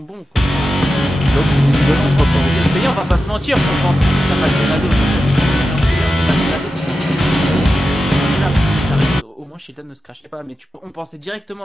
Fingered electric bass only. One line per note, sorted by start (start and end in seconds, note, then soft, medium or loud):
0.37 0.79 F#1 medium
0.83 1.04 C#2 loud
1.05 1.26 F#1 medium
1.28 1.49 G#1 medium
1.51 1.72 F#1 medium
1.74 1.95 B1 medium
1.96 2.17 F#1 medium
2.20 2.62 E2 medium
2.64 2.85 F#1 loud
3.56 3.77 F#1 loud
3.78 3.99 F#1 medium
4.02 4.44 F#1 medium
4.47 4.68 C#2 loud
4.70 4.91 F#1 medium
4.92 5.13 G#1 medium
5.15 5.36 F#1 medium
5.38 5.59 B1 medium
5.60 5.82 F#1 medium
5.83 6.25 E2 medium
6.29 6.50 F#1 medium
7.20 7.41 F#1 medium
7.43 7.64 F#1 medium
7.66 8.08 F#1 medium
8.12 8.32 C#2 loud
8.33 8.55 F#1 medium
8.56 8.78 G#1 medium
8.79 9.00 F#1 medium
9.02 9.22 B1 loud